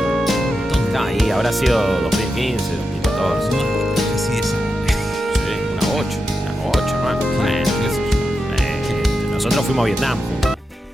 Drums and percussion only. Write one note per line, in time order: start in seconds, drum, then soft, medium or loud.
0.27 snare loud
0.27 ride medium
0.27 tambourine medium
0.73 kick medium
0.73 ride medium
0.73 tambourine soft
1.20 kick loud
1.20 ride medium
1.20 tambourine soft
1.44 snare soft
1.66 kick medium
1.66 ride medium
1.66 tambourine medium
2.12 snare loud
2.12 ride medium
2.12 tambourine medium
2.59 ride medium
2.59 tambourine soft
3.04 kick loud
3.04 ride medium
3.04 tambourine soft
3.50 ride medium
3.50 tambourine soft
3.96 snare loud
3.96 ride medium
3.96 tambourine medium
4.42 ride medium
4.42 tambourine soft
4.88 kick medium
4.88 ride medium
5.13 snare soft
5.35 kick medium
5.35 ride medium
5.35 tambourine soft
5.80 snare loud
5.80 ride medium
5.80 tambourine medium
6.28 ride medium
6.28 tambourine soft
6.73 kick loud
6.73 ride medium
6.73 tambourine soft
7.21 ride medium
7.65 snare loud
7.65 ride medium
7.65 tambourine medium
8.11 kick medium
8.11 ride medium
8.11 tambourine soft
8.58 kick medium
8.58 ride medium
8.58 tambourine soft
8.82 snare soft
9.04 kick medium
9.04 ride medium
9.04 tambourine medium
9.50 snare loud
9.50 ride medium
9.50 tambourine medium
9.97 ride medium
9.97 tambourine soft
10.42 kick loud
10.42 ride medium
10.42 tambourine soft